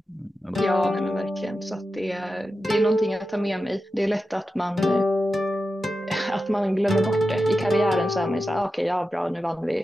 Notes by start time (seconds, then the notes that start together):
0.55 G3 G4
0.83 D4
2.65 C5
2.70 A4
4.77 G3
4.83 G4
5.33 D5
5.84 C5
6.11 C5
6.88 A2 A4
6.98 A4
7.04 A4
7.13 A4
7.21 A4
7.30 A4
7.38 A4
7.46 A4
7.52 A4
7.60 A4
7.70 G4
7.91 G4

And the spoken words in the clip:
Ändå. Ja, nej men verkligen. Så det, det är någonting att ta med mig. Det är lätt att man eh, att man glömmer bort det. I karriären så är man ju så här, okej, okay, ja bra, nu vann vi